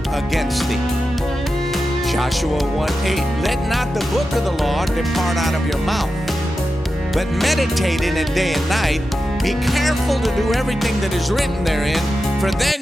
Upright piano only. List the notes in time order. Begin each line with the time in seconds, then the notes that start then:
0.05 C#3 C#4 F4 G#4
0.34 C#4 F4 G#4
0.62 C#4 F4 G#4
0.90 C#4 F4 G#4
1.19 C#4 F4 B4
1.47 C#4 F4 G#4
1.75 C#4 F4 G#4
2.03 C#4 F4 G#4
2.32 C#3 C#4 F4 B4
2.60 C#4 F4 G#4
2.89 C#4 F4 A#4
3.16 C#4 F4 G#4
3.45 C#4 F4 G#4
3.74 C#4 F4 G#4
4.02 C#4 F4 G#4
4.31 C#4 F4 A#4
4.60 D#3 D#4 F#4 A#4
4.87 D#4 F#4 A#4
5.17 D#4 F#4 A#4
5.45 D#4 F#4 C#5
5.72 D#4 F#4 A#4
6.00 D#4 F#4 A#4
6.28 D#4 F#4 G#4
6.57 D#4 F#4 C#5
6.85 D#3 D#4 F#4 A#4
7.13 D#4 F#4 A#4
7.42 D#4 F#4 A#4
7.70 D#4 F#4 A#4
7.98 D#4 F#4 A#4
8.27 D#4 F#4 A#4
8.54 D#4 F#4 A#4
8.82 D#4 F#4 A#4
9.11 C#3 C#4 F4 G#4
9.40 C#4 F4 A#4
9.69 C#4 F4 B4
9.96 C#4 F4 G#4
10.25 C#4 F4 B4
10.53 C#4 F4 G#4
10.81 C#4 F4 A#4
11.10 C#4 F4 G#4
11.38 C#3 C#4 F4 G#4
11.65 C#4 F4 G#4
11.94 C#4 F4 G#4
12.23 C#4 F4 G#4
12.52 C#4 F4 G#4